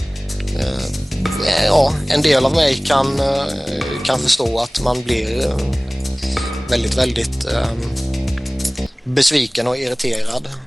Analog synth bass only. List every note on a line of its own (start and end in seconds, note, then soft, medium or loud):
0.00 1.03 G1 loud
1.12 1.51 G1 medium
1.58 2.31 G1 loud
2.40 3.58 G1 medium
3.67 4.06 G1 medium
4.14 4.26 D2 medium
4.77 4.89 F1 medium
5.10 6.14 C2 loud
6.23 6.62 C2 medium
6.69 7.41 C2 loud
7.50 8.69 C2 medium
8.78 8.87 C2 medium